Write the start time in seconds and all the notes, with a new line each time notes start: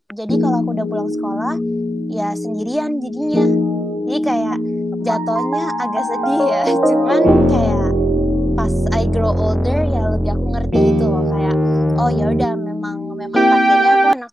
0.29 F3 A#3 D#4 G#4
3.33 F3 A#3 D#4 G#4
5.09 A#5
5.36 C6
5.53 G#5
5.96 G5
6.23 F5
6.40 C#5
6.67 C#4 A#4
6.83 D#4 C5 D#5
7.10 F4 C#5
7.25 F1 F3 A#3 D#4 G4
10.73 D#2 F3 A#3 D#4 G4
13.34 A#3 C4 E4 G4 G5